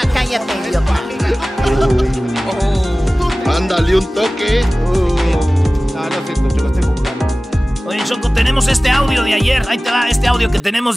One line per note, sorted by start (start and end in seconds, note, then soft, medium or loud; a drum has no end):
0.00 0.16 F1 loud
0.00 1.86 G#3 medium
0.00 1.86 C4 medium
0.00 5.38 F4 medium
0.00 9.36 G4 medium
0.00 1.20 G#4 medium
0.00 0.96 A#4 loud
0.00 0.41 C5 loud
0.00 kick loud
0.00 closed hi-hat medium
0.00 cabasa soft
0.17 0.25 F1 medium
0.17 cabasa soft
0.26 open hi-hat loud
0.26 cabasa medium
0.41 0.64 C5 medium
0.41 cabasa soft
0.49 clap loud
0.49 cabasa soft
0.64 2.62 C5 loud
0.64 cross-stick soft
0.64 closed hi-hat medium
0.64 cabasa soft
0.73 0.86 G#1 medium
0.73 open hi-hat medium
0.73 cabasa medium
0.87 0.96 C2 loud
0.87 clap medium
0.87 closed hi-hat medium
0.87 cabasa soft
0.96 3.09 A#4 medium
0.96 closed hi-hat medium
0.96 cabasa soft
1.11 cabasa soft
1.20 1.64 G#4 loud
1.20 kick loud
1.20 open hi-hat loud
1.20 cabasa medium
1.34 closed hi-hat medium
1.34 cabasa soft
1.43 clap loud
1.43 cabasa soft
1.58 1.89 D#1 loud
1.58 1.89 G#3 medium
1.58 1.89 C4 medium
1.58 1.89 D#4 medium
1.58 1.89 G4 loud
1.58 1.90 G4 medium
1.58 kick medium
1.58 cross-stick soft
1.58 closed hi-hat medium
1.58 cabasa soft
1.67 open hi-hat medium
1.67 cabasa medium
1.81 closed hi-hat soft
1.81 cabasa soft
1.90 2.03 D#1 loud
1.90 5.38 A#3 medium
1.90 5.38 D4 medium
1.90 2.28 G4 loud
1.90 kick loud
1.90 closed hi-hat medium
1.90 cabasa soft
2.05 2.13 D#1 medium
2.05 cabasa soft
2.14 open hi-hat loud
2.14 cabasa medium
2.28 2.51 G4 medium
2.28 cabasa soft
2.37 clap loud
2.37 cabasa soft
2.52 4.77 G4 loud
2.52 cross-stick soft
2.52 closed hi-hat medium
2.52 cabasa soft
2.60 2.74 G1 medium
2.60 open hi-hat medium
2.60 cabasa medium
2.75 2.96 A#1 loud
2.75 kick medium
2.75 closed hi-hat medium
2.75 cabasa soft
2.84 3.07 F4 medium
2.84 closed hi-hat medium
2.84 cabasa soft
2.98 3.23 G1 medium
2.98 cabasa soft
3.07 5.60 F4 loud
3.07 kick loud
3.07 open hi-hat loud
3.07 cabasa medium
3.22 3.30 D#1 medium
3.22 closed hi-hat medium
3.22 cabasa soft
3.31 clap loud
3.31 cabasa soft
3.45 3.55 A#3 medium
3.45 3.55 D4 medium
3.45 6.16 D#4 medium
3.45 3.55 F4 medium
3.45 3.55 G4 loud
3.45 kick loud
3.45 cross-stick soft
3.45 closed hi-hat medium
3.45 cabasa soft
3.54 open hi-hat medium
3.54 cabasa medium
3.69 closed hi-hat soft
3.69 cabasa soft
3.78 3.91 D#1 loud
3.78 4.15 A#4 loud
3.78 kick loud
3.78 closed hi-hat medium
3.78 cabasa soft
3.92 4.00 D#1 medium
3.92 cabasa soft
4.01 open hi-hat loud
4.01 cabasa medium
4.16 4.39 A#4 medium
4.16 cabasa soft
4.24 clap loud
4.24 cabasa soft
4.39 6.51 A#4 medium
4.39 cross-stick soft
4.39 closed hi-hat medium
4.39 cabasa soft
4.48 4.61 G1 medium
4.48 open hi-hat medium
4.48 cabasa medium
4.63 4.71 A#1 loud
4.63 clap medium
4.63 closed hi-hat medium
4.63 cabasa soft
4.71 5.11 D#1 medium
4.71 5.01 G#4 medium
4.71 closed hi-hat medium
4.71 cabasa soft
4.86 cabasa soft
4.95 5.32 G4 loud
4.95 kick loud
4.95 open hi-hat loud
4.95 cabasa medium
5.09 5.17 G1 loud
5.09 closed hi-hat medium
5.09 cabasa soft
5.18 5.43 A#1 loud
5.18 clap loud
5.18 cabasa soft
5.33 5.41 A#3 medium
5.33 5.41 D4 medium
5.33 5.41 F4 medium
5.33 7.27 G4 medium
5.33 5.41 G4 loud
5.33 kick medium
5.33 cross-stick soft
5.33 closed hi-hat medium
5.33 cabasa soft
5.42 5.63 F2 loud
5.42 9.36 G#3 medium
5.42 9.36 C4 medium
5.42 9.36 D#4 medium
5.42 open hi-hat medium
5.42 cabasa medium
5.56 closed hi-hat soft
5.56 cabasa soft
5.65 5.78 F1 loud
5.65 6.03 C5 loud
5.65 kick loud
5.65 closed hi-hat medium
5.65 cabasa soft
5.80 5.88 F1 medium
5.80 cabasa soft
5.89 open hi-hat loud
5.89 cabasa medium
6.03 6.26 C5 medium
6.03 cabasa soft
6.12 clap loud
6.12 cabasa soft
6.27 8.25 C5 loud
6.27 cross-stick soft
6.27 closed hi-hat medium
6.27 cabasa soft
6.35 6.49 G#1 medium
6.35 open hi-hat loud
6.35 cabasa medium
6.50 6.71 C2 loud
6.50 kick medium
6.50 closed hi-hat medium
6.50 cabasa soft
6.59 6.82 A#4 medium
6.59 closed hi-hat medium
6.59 cabasa soft
6.74 6.99 A#1 medium
6.74 cabasa soft
6.82 8.95 A#4 loud
6.82 kick loud
6.82 open hi-hat loud
6.82 cabasa medium
6.97 7.05 F1 medium
6.97 closed hi-hat medium
6.97 cabasa soft
7.06 clap loud
7.06 cabasa soft
7.20 7.30 G#3 medium
7.20 7.30 C4 medium
7.20 7.30 D#4 medium
7.20 7.30 G4 medium
7.20 7.52 G#4 medium
7.20 kick loud
7.20 cross-stick soft
7.20 closed hi-hat medium
7.20 cabasa soft
7.29 open hi-hat loud
7.29 cabasa medium
7.44 closed hi-hat soft
7.44 cabasa soft
7.53 7.66 F1 loud
7.53 7.90 G#4 loud
7.53 kick loud
7.53 closed hi-hat medium
7.53 cabasa soft
7.67 7.75 F1 medium
7.67 cabasa soft
7.76 open hi-hat loud
7.76 cabasa medium
7.91 8.14 G#4 medium
7.91 closed hi-hat soft
7.91 cabasa soft
8.00 clap loud
8.00 cabasa soft
8.14 8.53 G#4 loud
8.14 cross-stick soft
8.14 closed hi-hat medium
8.14 cabasa soft
8.23 8.36 G#1 medium
8.23 open hi-hat loud
8.23 cabasa medium
8.38 8.46 C2 loud
8.38 clap medium
8.38 closed hi-hat medium
8.38 cabasa soft
8.46 8.86 F1 medium
8.46 9.40 G4 medium
8.46 closed hi-hat medium
8.46 cabasa soft
8.61 cabasa soft
8.70 9.14 D#4 loud
8.70 kick loud
8.70 open hi-hat loud
8.70 cabasa medium
8.84 8.92 G#1 loud
8.84 closed hi-hat medium
8.84 cabasa soft
8.93 9.06 D#1 medium
8.93 clap loud
8.93 cabasa soft
9.08 9.39 G#3 medium
9.08 9.39 C4 medium
9.08 10.60 D4 medium
9.08 9.39 D#4 medium
9.08 9.39 G4 loud
9.08 kick medium
9.08 cross-stick soft
9.08 closed hi-hat medium
9.08 cabasa soft
9.17 open hi-hat loud
9.17 cabasa medium
9.31 closed hi-hat soft
9.31 cabasa soft
9.40 9.53 D#1 loud
9.40 10.60 A#3 medium
9.40 10.60 D4 medium
9.40 10.60 F4 medium
9.40 10.60 G4 medium
9.40 9.78 G4 loud
9.40 kick loud
9.40 closed hi-hat medium
9.40 cabasa soft
9.55 9.63 D#1 medium
9.55 cabasa soft
9.64 open hi-hat loud
9.64 cabasa medium
9.78 10.01 G4 medium
9.78 cabasa soft
9.87 clap loud
9.87 cabasa soft
10.02 10.60 G4 medium
10.02 cross-stick soft
10.02 closed hi-hat medium
10.02 cabasa soft
10.11 10.24 G1 medium
10.11 open hi-hat loud
10.11 cabasa medium
10.25 10.46 A#1 loud
10.25 kick medium
10.25 closed hi-hat medium
10.25 cabasa soft
10.34 10.57 F4 medium
10.34 closed hi-hat medium
10.34 cabasa soft
10.49 10.60 G1 medium
10.49 cabasa soft